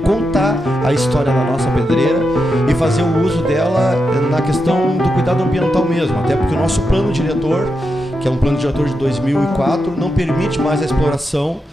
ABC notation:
X:1
M:6/8
L:1/16
Q:3/8=64
K:Am
V:1 name="Grand piano"
E3 F G A B A G F G A | B c B A ^G E F =G A B c d | e B A2 G2 ^F2 G2 F2 | B3 G ^F2 E6 |
A G ^F2 E2 D2 E2 D2 | G6 E A G ^F G A |]
V:2 name="Grand piano" clef=bass
E, E, D,2 C,2 B,,2 C,2 B,,2 | E,3 C, B,,2 A,,6 | B,,3 C, D, E, ^F, D, C, B,, C, D, | ^D, E, D, B,, A,, ^F,, G,, A,, B,, C, =D, E, |
C,6 D,2 C,2 B,,2 | G, ^F, E,2 D,2 C,2 D,2 C,2 |]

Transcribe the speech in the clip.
contar a história da nossa pedreira e fazer o uso dela na questão do cuidado ambiental mesmo, até porque o nosso plano diretor que é um plano diretor de 2004, não permite mais a exploração